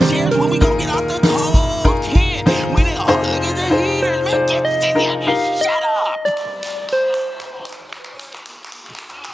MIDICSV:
0, 0, Header, 1, 5, 480
1, 0, Start_track
1, 0, Tempo, 620476
1, 474, Time_signature, 4, 2, 24, 8
1, 3837, Tempo, 658617
1, 5277, Tempo, 700935
1, 6128, End_track
2, 0, Start_track
2, 0, Title_t, "Soft synth lead"
2, 0, Program_c, 0, 80
2, 0, Note_on_c, 0, 74, 127
2, 244, Note_on_c, 0, 70, 93
2, 255, Note_off_c, 0, 74, 0
2, 474, Note_off_c, 0, 70, 0
2, 479, Note_on_c, 0, 70, 104
2, 585, Note_off_c, 0, 70, 0
2, 726, Note_on_c, 0, 70, 94
2, 1166, Note_off_c, 0, 70, 0
2, 3114, Note_on_c, 0, 72, 95
2, 3335, Note_off_c, 0, 72, 0
2, 3347, Note_on_c, 0, 72, 103
2, 3595, Note_on_c, 0, 75, 121
2, 3606, Note_off_c, 0, 72, 0
2, 4069, Note_on_c, 0, 77, 101
2, 4080, Note_off_c, 0, 75, 0
2, 4305, Note_off_c, 0, 77, 0
2, 4312, Note_on_c, 0, 75, 127
2, 4778, Note_on_c, 0, 74, 101
2, 4789, Note_off_c, 0, 75, 0
2, 5270, Note_on_c, 0, 72, 87
2, 5281, Note_off_c, 0, 74, 0
2, 5747, Note_off_c, 0, 72, 0
2, 6128, End_track
3, 0, Start_track
3, 0, Title_t, "Upright piano"
3, 0, Program_c, 1, 0
3, 0, Control_c, 1, 64, 127
3, 0, Note_on_c, 1, 36, 61
3, 0, Note_on_c, 1, 48, 59
3, 0, Note_on_c, 1, 51, 70
3, 0, Note_on_c, 1, 62, 76
3, 0, Note_on_c, 1, 67, 63
3, 0, Note_on_c, 1, 68, 65
3, 0, Note_on_c, 1, 70, 78
3, 0, Note_on_c, 1, 72, 75
3, 429, Note_off_c, 1, 51, 0
3, 430, Note_off_c, 1, 62, 0
3, 431, Note_off_c, 1, 67, 0
3, 431, Note_off_c, 1, 72, 0
3, 442, Note_off_c, 1, 48, 0
3, 443, Note_off_c, 1, 36, 0
3, 471, Note_on_c, 1, 65, 82
3, 473, Note_on_c, 1, 63, 99
3, 475, Note_off_c, 1, 68, 0
3, 475, Note_on_c, 1, 68, 91
3, 477, Note_on_c, 1, 34, 63
3, 477, Note_on_c, 1, 46, 61
3, 479, Note_off_c, 1, 70, 0
3, 479, Note_on_c, 1, 70, 98
3, 484, Control_c, 1, 64, 0
3, 612, Control_c, 1, 64, 127
3, 909, Note_off_c, 1, 65, 0
3, 910, Note_off_c, 1, 63, 0
3, 911, Note_off_c, 1, 68, 0
3, 913, Note_off_c, 1, 70, 0
3, 951, Note_on_c, 1, 63, 80
3, 953, Note_on_c, 1, 65, 71
3, 958, Note_on_c, 1, 68, 71
3, 958, Note_on_c, 1, 70, 79
3, 1388, Note_off_c, 1, 63, 0
3, 1389, Note_off_c, 1, 65, 0
3, 1391, Note_off_c, 1, 70, 0
3, 1392, Note_off_c, 1, 68, 0
3, 1425, Note_on_c, 1, 63, 89
3, 1426, Note_on_c, 1, 65, 84
3, 1428, Note_on_c, 1, 68, 84
3, 1431, Note_on_c, 1, 70, 102
3, 1864, Note_off_c, 1, 63, 0
3, 1864, Note_off_c, 1, 65, 0
3, 1865, Note_off_c, 1, 68, 0
3, 1867, Note_off_c, 1, 70, 0
3, 1901, Note_on_c, 1, 63, 95
3, 1902, Note_on_c, 1, 65, 92
3, 1907, Note_on_c, 1, 68, 90
3, 1908, Note_on_c, 1, 72, 94
3, 2341, Note_off_c, 1, 63, 0
3, 2341, Note_off_c, 1, 65, 0
3, 2343, Note_off_c, 1, 68, 0
3, 2344, Note_off_c, 1, 72, 0
3, 2356, Note_off_c, 1, 34, 0
3, 2356, Note_off_c, 1, 46, 0
3, 2380, Note_on_c, 1, 65, 100
3, 2381, Note_on_c, 1, 63, 113
3, 2382, Note_on_c, 1, 29, 72
3, 2384, Note_on_c, 1, 68, 107
3, 2386, Note_on_c, 1, 41, 81
3, 2386, Note_on_c, 1, 72, 122
3, 2395, Control_c, 1, 64, 0
3, 2517, Control_c, 1, 64, 127
3, 2820, Note_off_c, 1, 65, 0
3, 2821, Note_off_c, 1, 63, 0
3, 2822, Note_off_c, 1, 68, 0
3, 2823, Note_off_c, 1, 72, 0
3, 2862, Note_on_c, 1, 63, 92
3, 2863, Note_on_c, 1, 65, 82
3, 2868, Note_on_c, 1, 68, 85
3, 2872, Note_on_c, 1, 72, 102
3, 3304, Note_off_c, 1, 63, 0
3, 3305, Note_off_c, 1, 65, 0
3, 3307, Note_off_c, 1, 68, 0
3, 3309, Note_off_c, 1, 72, 0
3, 3347, Note_on_c, 1, 63, 72
3, 3350, Note_on_c, 1, 65, 72
3, 3354, Note_on_c, 1, 68, 72
3, 3354, Note_on_c, 1, 74, 79
3, 3794, Note_off_c, 1, 63, 0
3, 3796, Note_off_c, 1, 65, 0
3, 3797, Note_off_c, 1, 68, 0
3, 3797, Note_off_c, 1, 74, 0
3, 3828, Note_on_c, 1, 63, 71
3, 3831, Note_on_c, 1, 65, 77
3, 3833, Note_on_c, 1, 68, 67
3, 3833, Note_on_c, 1, 70, 86
3, 4039, Note_off_c, 1, 29, 0
3, 4042, Note_off_c, 1, 41, 0
3, 4049, Note_off_c, 1, 63, 0
3, 4050, Note_off_c, 1, 65, 0
3, 4057, Note_off_c, 1, 70, 0
3, 4060, Note_on_c, 1, 63, 76
3, 4061, Note_on_c, 1, 65, 61
3, 4063, Note_on_c, 1, 67, 66
3, 4067, Note_on_c, 1, 70, 81
3, 4068, Note_off_c, 1, 68, 0
3, 4079, Control_c, 1, 64, 0
3, 4170, Control_c, 1, 64, 127
3, 4280, Note_off_c, 1, 63, 0
3, 4281, Note_off_c, 1, 65, 0
3, 4282, Note_off_c, 1, 67, 0
3, 4284, Note_off_c, 1, 70, 0
3, 4314, Control_c, 1, 64, 0
3, 6128, End_track
4, 0, Start_track
4, 0, Title_t, "Steel-string acoustic guitar"
4, 0, Program_c, 2, 25
4, 0, Note_on_c, 2, 48, 94
4, 0, Note_on_c, 2, 51, 91
4, 3, Note_on_c, 2, 55, 101
4, 5, Note_on_c, 2, 60, 103
4, 9, Note_on_c, 2, 62, 110
4, 11, Note_on_c, 2, 67, 98
4, 475, Note_off_c, 2, 48, 0
4, 477, Note_off_c, 2, 55, 0
4, 478, Note_off_c, 2, 60, 0
4, 480, Note_off_c, 2, 62, 0
4, 481, Note_off_c, 2, 67, 0
4, 868, Note_off_c, 2, 51, 0
4, 6128, End_track
5, 0, Start_track
5, 0, Title_t, "Drums"
5, 3, Note_on_c, 9, 38, 98
5, 4, Note_on_c, 9, 42, 77
5, 6, Note_on_c, 9, 39, 99
5, 80, Note_off_c, 9, 38, 0
5, 81, Note_off_c, 9, 42, 0
5, 84, Note_off_c, 9, 39, 0
5, 242, Note_on_c, 9, 42, 65
5, 319, Note_off_c, 9, 42, 0
5, 477, Note_on_c, 9, 36, 121
5, 479, Note_on_c, 9, 42, 100
5, 555, Note_off_c, 9, 36, 0
5, 556, Note_off_c, 9, 42, 0
5, 718, Note_on_c, 9, 42, 62
5, 796, Note_off_c, 9, 42, 0
5, 953, Note_on_c, 9, 38, 115
5, 954, Note_on_c, 9, 42, 105
5, 1030, Note_off_c, 9, 38, 0
5, 1032, Note_off_c, 9, 42, 0
5, 1192, Note_on_c, 9, 36, 94
5, 1198, Note_on_c, 9, 42, 82
5, 1270, Note_off_c, 9, 36, 0
5, 1275, Note_off_c, 9, 42, 0
5, 1431, Note_on_c, 9, 36, 86
5, 1431, Note_on_c, 9, 42, 110
5, 1508, Note_off_c, 9, 36, 0
5, 1509, Note_off_c, 9, 42, 0
5, 1663, Note_on_c, 9, 42, 75
5, 1668, Note_on_c, 9, 36, 97
5, 1741, Note_off_c, 9, 42, 0
5, 1745, Note_off_c, 9, 36, 0
5, 1906, Note_on_c, 9, 38, 120
5, 1907, Note_on_c, 9, 42, 74
5, 1983, Note_off_c, 9, 38, 0
5, 1985, Note_off_c, 9, 42, 0
5, 2144, Note_on_c, 9, 42, 64
5, 2148, Note_on_c, 9, 36, 75
5, 2221, Note_off_c, 9, 42, 0
5, 2226, Note_off_c, 9, 36, 0
5, 6128, End_track
0, 0, End_of_file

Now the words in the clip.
chairs when we go get out the cold tent. When it, oh, look at the heaters, man. Get, shut up.